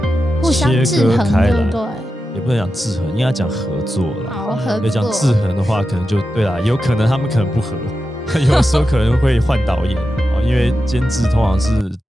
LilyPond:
<<
  \new Staff \with { instrumentName = "Harp" } { \time 4/4 \key c \minor \tempo 4 = 142 c''2 r4. bes'8 | c''4. bes'4 c''4 d''8 | c''2 bes'8 ees''8 d''8 ees''8 | c''4. bes'4 c''4 d''8 |
c''2 r4. bes'8 | c''4. bes'4 c''4 d''8 | c''2 bes'8 ees''8 d''8 ees''8 | }
  \new Staff \with { instrumentName = "Ambient pad" } { \time 4/4 \key c \minor <ees bes d' f' g'>1 | <c g d' ees' bes'>1~ | <c g d' ees' bes'>1 | <ees, ees d' f' g'>1~ |
<ees, ees d' f' g'>1 | <c g bes d' ees'>1~ | <c g bes d' ees'>1 | }
  \new Staff \with { instrumentName = "808-style bass" } { \clef bass \time 4/4 \key c \minor ees,4. r4 g,8 ees,4 | r1 | r1 | r1 |
r1 | c,4. c,2~ c,8 | c,2 d,8 c,8 c,4 | }
>>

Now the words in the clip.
互相制衡，割开来，对不对？也不能讲制衡，应该讲合作啦。好，嗯合作，讲。制衡的话，可能就对啦，有可能他们可能不合，有时候可能会换导演啊，因为 嗯监制通常是